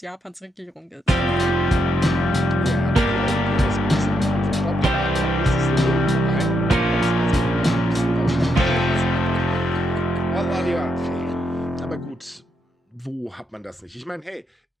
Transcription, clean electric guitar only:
1.08 2.94 F3 medium
1.08 2.94 C4 medium
1.08 2.95 F4 medium
1.08 2.98 G4 medium
2.96 4.81 A#3 medium
2.96 4.82 D4 medium
2.96 4.82 G4 medium
4.84 6.69 E3 medium
4.84 6.69 C4 medium
4.84 6.70 D4 medium
4.84 6.70 G4 medium
6.70 8.55 F3 medium
6.70 8.56 A#3 medium
6.70 8.57 C#4 medium
8.56 12.06 F3 medium
8.56 12.08 A3 medium
8.56 12.10 C4 medium

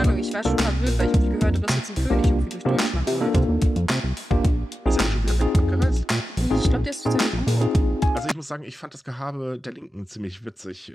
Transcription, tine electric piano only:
0.00 0.31 A#3 medium
0.00 0.31 D4 medium
0.00 0.32 F4 medium
0.00 0.32 G4 loud
0.45 0.65 A#3 medium
0.45 0.65 D4 medium
0.45 0.66 F4 medium
0.45 0.66 A4 loud
0.86 0.93 F4 medium
0.86 0.93 A#4 loud
1.00 1.54 A#3 medium
1.00 1.54 D4 medium
1.00 1.54 F4 medium
1.00 1.54 A#4 medium
2.10 2.37 A#3 medium
2.10 2.37 D4 medium
2.10 2.38 F4 medium
2.10 2.38 G4 medium
2.65 2.86 A#3 medium
2.65 2.86 D4 medium
2.65 2.86 F4 medium
2.65 2.86 G4 loud
3.06 3.13 F4 medium
3.06 3.14 G4 loud
3.21 3.75 A#3 medium
3.21 3.75 D4 medium
3.21 3.75 F4 medium
3.21 3.75 A4 medium
4.31 4.44 A#3 medium
4.31 4.45 D4 medium
4.31 4.45 F4 medium
4.31 4.45 G4 loud
4.86 5.06 C4 medium
4.86 5.06 D#4 medium
4.86 5.06 F4 medium
4.86 5.06 G#4 loud
5.27 5.34 F4 medium
5.27 5.34 G#4 loud
5.41 5.95 C4 medium
5.41 5.95 D#4 medium
5.41 5.95 F4 medium
5.41 5.95 G#4 medium
6.50 6.78 C4 medium
6.50 6.78 D#4 medium
6.50 6.78 F4 medium
6.50 6.78 G#4 loud
7.05 7.26 C4 medium
7.05 7.26 D#4 medium
7.05 7.26 F4 medium
7.05 7.26 G#4 loud
7.47 7.54 F4 medium
7.47 7.54 G#4 loud
7.61 8.15 C4 medium
7.61 8.15 D#4 medium
7.61 8.15 F4 medium
7.61 8.15 G#4 medium
8.02 8.15 G#5 medium
8.16 8.29 F5 medium

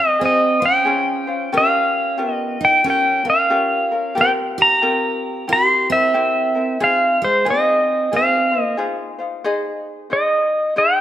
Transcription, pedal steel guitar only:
0.00 0.23 D#5 medium
0.25 0.65 D#5 medium
0.66 1.57 G5 medium
1.58 2.34 F5 medium
2.34 2.64 D#5 medium
2.65 2.88 G5 loud
2.90 3.29 G5 medium
3.30 4.21 F5 medium
4.21 4.31 G5 loud
4.62 5.52 A#5 loud
5.53 5.89 C6 loud
5.92 6.83 E5 loud
6.84 7.24 F5 medium
7.24 7.46 C5 medium
7.50 8.16 D#5 medium
8.16 8.61 F5 medium
8.61 8.77 D#5 medium
10.13 10.74 D#5 medium
10.78 11.01 G5 medium

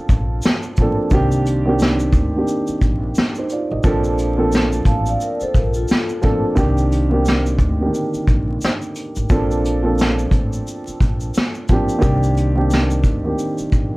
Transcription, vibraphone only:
4.86 5.06 F5 medium
4.86 5.06 A5 medium
5.09 5.21 D5 medium
5.09 5.21 F5 medium
5.23 5.41 A#4 medium
5.23 5.41 D5 medium
5.42 5.55 A4 medium
5.42 5.55 C5 medium
5.55 5.74 A#4 medium
5.75 6.54 F4 medium
5.75 6.53 A4 medium

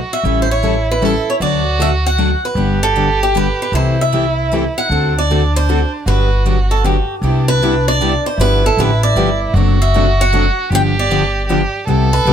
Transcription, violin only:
0.00 0.26 F#4 medium
0.24 1.43 E4 medium
1.41 2.43 F#4 medium
2.57 3.76 G4 medium
3.75 4.92 E4 medium
4.90 6.07 D4 medium
6.06 7.08 F#4 medium
7.22 8.35 D4 medium
8.38 9.55 E4 medium
9.53 10.71 F#4 loud
10.70 11.47 G4 loud
11.47 11.84 G4 medium
11.88 12.32 A4 loud

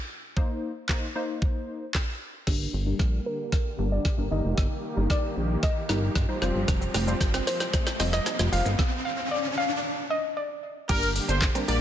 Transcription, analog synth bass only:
2.47 2.68 G1 loud
2.73 2.94 G1 loud
2.99 3.20 A#1 loud
3.79 3.99 G1 medium
4.18 4.28 G1 medium
4.31 4.42 G1 loud
4.44 4.55 F1 medium
4.58 4.68 G1 loud
4.97 5.07 G1 medium
5.37 5.57 A#1 medium
5.89 6.10 G1 medium
6.16 6.26 G2 medium
6.42 6.52 F1 loud
6.55 6.65 G1 loud
6.68 6.89 F1 loud
6.95 7.15 F1 loud
7.21 7.41 G1 medium
8.00 8.20 F1 medium
8.39 8.49 F1 medium
8.52 8.63 F1 loud
8.66 8.76 G1 medium
10.89 11.20 G1 loud
11.29 11.49 G1 loud
11.68 11.80 A#1 loud

